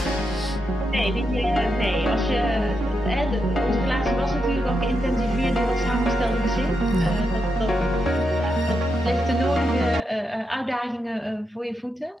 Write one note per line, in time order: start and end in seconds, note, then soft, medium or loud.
0.06 4.03 G#1 medium
0.06 10.00 C#3 medium
0.06 10.00 F#3 medium
0.06 4.02 G#3 medium
0.06 0.14 C#4 loud
0.06 4.02 D#4 medium
0.06 1.53 D#4 medium
0.06 1.53 F#4 medium
0.06 1.53 G#4 medium
0.06 10.00 A#4 medium
0.06 1.53 C#5 medium
0.06 10.00 A#5 medium
0.18 0.30 G#3 medium
0.31 0.39 F#3 medium
0.44 0.51 C#4 medium
0.56 0.64 G#3 medium
0.68 0.73 F#3 loud
0.81 0.86 C#4 loud
0.94 1.05 G#3 medium
1.06 1.14 F#3 medium
1.19 1.30 C#4 medium
1.31 1.39 G#3 medium
1.44 1.55 F#3 loud
1.56 1.61 C#4 medium
1.56 2.03 D#4 medium
1.56 2.03 F#4 medium
1.56 2.03 G#4 medium
1.56 2.03 F5 medium
1.69 1.73 G#3 loud
1.81 1.86 F#3 medium
1.94 2.01 C#4 loud
2.06 2.14 C#4 medium
2.06 3.53 D#4 medium
2.06 3.53 F#4 medium
2.06 3.53 G#4 medium
2.06 3.53 C#5 medium
2.19 2.30 G#3 medium
2.31 2.39 F#3 medium
2.44 2.51 C#4 medium
2.56 2.64 G#3 medium
2.69 2.73 F#3 loud
2.81 2.86 C#4 loud
2.94 3.05 G#3 medium
3.06 3.14 F#3 medium
3.19 3.30 C#4 medium
3.31 3.39 G#3 medium
3.44 3.55 F#3 medium
3.56 3.61 C#4 medium
3.56 4.03 D#4 medium
3.56 4.03 F#4 medium
3.56 4.03 G#4 medium
3.56 4.03 F5 medium
3.69 3.73 G#3 loud
3.81 3.86 F#3 medium
3.94 4.01 C#4 medium
4.06 8.03 F#1 medium
4.06 4.14 A#3 medium
4.06 10.00 A#3 medium
4.06 5.53 F4 medium
4.06 5.53 F#4 medium
4.06 5.53 A#4 medium
4.06 5.53 C#5 medium
4.06 8.02 F5 medium
4.19 4.30 F#3 medium
4.31 4.39 F3 medium
4.44 4.51 A#3 loud
4.56 4.64 F#3 medium
4.69 4.73 F3 loud
4.81 4.86 A#3 loud
4.94 5.05 F#3 medium
5.06 5.14 F3 medium
5.19 5.30 A#3 medium
5.31 5.39 F#3 medium
5.44 5.55 F3 loud
5.56 5.61 A#3 medium
5.56 6.03 F4 medium
5.56 6.03 F#4 medium
5.56 6.03 A#4 medium
5.56 6.03 F5 medium
5.69 5.73 F#3 medium
5.81 5.86 F3 medium
5.94 6.01 A#3 medium
6.06 6.14 A#3 loud
6.06 7.53 F4 medium
6.06 7.53 F#4 medium
6.06 7.53 A#4 medium
6.06 7.53 C#5 medium
6.19 6.30 F#3 medium
6.31 6.39 F3 medium
6.44 6.51 A#3 medium
6.56 6.64 F#3 medium
6.69 6.73 F3 medium
6.81 6.86 A#3 loud
6.94 7.05 F#3 medium
7.06 7.14 F3 loud
7.19 7.30 A#3 medium
7.31 7.39 F#3 medium
7.44 7.55 F3 loud
7.56 7.61 A#3 medium
7.69 7.73 F#3 loud
7.69 7.78 F4 medium
7.69 7.78 F#4 medium
7.69 7.78 A#4 medium
7.69 7.78 C#5 medium
7.81 7.86 F3 medium
7.81 8.03 F4 medium
7.81 8.03 F#4 medium
7.81 8.03 A#4 medium
7.81 8.03 C#5 medium
7.94 8.01 A#3 medium
8.06 10.00 D#2 medium
8.06 8.14 C#4 medium
8.06 9.53 D#4 medium
8.06 10.00 D#4 medium
8.06 9.53 F#4 medium
8.06 9.53 A#4 medium
8.06 9.53 C#5 medium
8.06 8.96 D#5 loud
8.19 8.30 A#3 medium
8.31 8.39 F#3 medium
8.44 8.51 C#4 loud
8.56 8.64 A#3 medium
8.69 8.73 F#3 loud
8.81 8.86 C#4 loud
8.94 9.05 A#3 medium
9.06 9.14 F#3 medium
9.06 9.82 F5 medium
9.19 9.30 C#4 medium
9.31 9.39 A#3 medium
9.44 9.55 F#3 loud
9.56 9.61 C#4 medium
9.56 10.00 D#4 medium
9.56 10.00 F#4 medium
9.56 10.00 A#4 medium
9.56 10.00 F5 medium
9.69 9.73 A#3 medium
9.81 9.86 F#3 medium
9.81 10.00 D#5 loud
9.94 10.00 C#4 loud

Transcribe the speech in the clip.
Nee, die, uh, nee. Als je, hè, onze relatie was natuurlijk al geïntensiveerd door het samengestelde gezin. Ja. Uh, dat, dat, ja, dat legt de nodige uh, uitdagingen voor je voeten.